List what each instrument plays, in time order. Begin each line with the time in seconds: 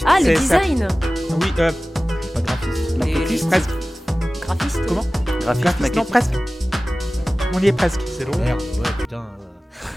Already playing: synth pluck D#4 F#4 B4
0.10 open hi-hat, shaker
0.23 analog synth bass B1, shaker
0.36 kick, snare, clap, closed hi-hat, shaker
0.49 analog synth bass C#2, synth pluck D#4 F#4 B4, shaker
0.63 analog synth bass D2, open hi-hat, shaker
0.76 analog synth bass D#2, shaker
0.89 analog synth bass E2, kick, closed hi-hat, shaker
1.03 synth pluck E4 G#4 B4, clap, shaker
1.16 open hi-hat, shaker
1.29 analog synth bass E3, shaker
1.42 analog synth bass E2, kick, snare, clap, closed hi-hat, shaker
1.56 synth pluck E4 G#4 B4, shaker
1.69 open hi-hat, shaker
1.82 shaker
1.96 analog synth bass E3, kick, closed hi-hat, shaker
2.09 synth pluck E4 G#4 B4, shaker
2.22 open hi-hat, shaker
2.36 analog synth bass E2, shaker
2.48 kick, snare, clap, closed hi-hat, shaker
2.62 analog synth bass F#2, synth pluck E4 G#4 A#4, shaker
2.75 analog synth bass D2, open hi-hat, shaker
2.89 analog synth bass D#2, shaker
3.02 analog synth bass E2, kick, closed hi-hat, shaker
3.15 synth pluck E4 G#4 B4, clap, shaker
3.28 open hi-hat, shaker
3.42 analog synth bass E3, shaker
3.55 analog synth bass E2, kick, snare, clap, closed hi-hat, shaker
3.68 synth pluck E4 G#4 B4, shaker
3.81 open hi-hat, shaker
3.95 shaker
4.08 analog synth bass E3, kick, closed hi-hat, shaker
4.21 synth pluck E4 G#4 C#5, shaker
4.35 open hi-hat, shaker
4.48 analog synth bass E2, shaker
4.61 kick, snare, clap, closed hi-hat, shaker
4.74 analog synth bass F#2, synth pluck E4 G#4 B4, shaker
4.88 analog synth bass A1, open hi-hat, shaker
5.01 analog synth bass A#1, shaker
5.14 analog synth bass B1, kick, closed hi-hat, shaker
5.27 synth pluck D#4 F#4 B4, clap, shaker
5.41 open hi-hat, shaker
5.54 analog synth bass B2, shaker
5.67 analog synth bass B1, kick, snare, clap, closed hi-hat, shaker
5.80 synth pluck D#4 F#4 B4, shaker
5.94 open hi-hat, shaker
6.07 shaker
6.20 analog synth bass B2, kick, closed hi-hat, shaker
6.34 synth pluck D#4 F#4 B4, shaker
6.47 open hi-hat, shaker
6.60 analog synth bass B1, shaker
6.73 kick, snare, clap, closed hi-hat, shaker
6.87 analog synth bass C#2, synth pluck D#4 F#4 B4, shaker
7.00 analog synth bass A1, open hi-hat, shaker
7.14 analog synth bass A#1, shaker
7.27 analog synth bass B1, kick, closed hi-hat, shaker
7.40 synth pluck D#4 F#4 C#5, clap, shaker
7.53 open hi-hat, shaker
7.67 analog synth bass B2, shaker
7.80 analog synth bass B1, kick, snare, clap, closed hi-hat, shaker
7.93 synth pluck D#4 F#4 B4, shaker
8.06 open hi-hat, shaker
8.20 shaker
8.33 analog synth bass B2, kick, closed hi-hat, shaker
8.46 synth pluck D#4 F#4 B4, shaker
8.59 open hi-hat, shaker
8.73 analog synth bass B1, shaker
8.86 kick, snare, clap, closed hi-hat, shaker
8.99 analog synth bass C#2, synth pluck D#4 F#4 B4, shaker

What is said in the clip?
Ah, le C'est- ça- design. Oui, euh, Pas graphiste. Maquettiste. presque. Graphiste. oui. Comment Graphiste, Graphiste, non, maquettiste. presque. On y est presque. C'est long. Merde, ouais, putain.